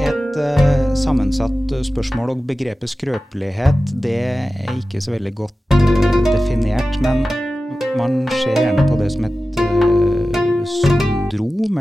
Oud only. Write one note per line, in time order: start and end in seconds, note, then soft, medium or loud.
0.06 0.58 A#3 medium
0.58 2.08 C4 medium
5.71 5.78 F4 medium
5.79 5.86 F4 medium
5.87 5.94 F4 medium
5.95 6.01 F4 medium
6.02 6.09 F4 medium
6.13 6.18 F4 medium
6.25 6.77 D#4 medium
6.79 7.02 D4 medium
7.04 7.28 D#4 medium
7.30 7.80 D4 medium
7.81 8.26 C4 medium
8.31 8.56 C4 medium
8.56 9.57 D#4 medium
9.57 10.33 F4 medium
10.34 10.86 F4 medium
10.86 10.98 F4 medium
10.86 10.89 G4 medium
11.00 11.31 G4 medium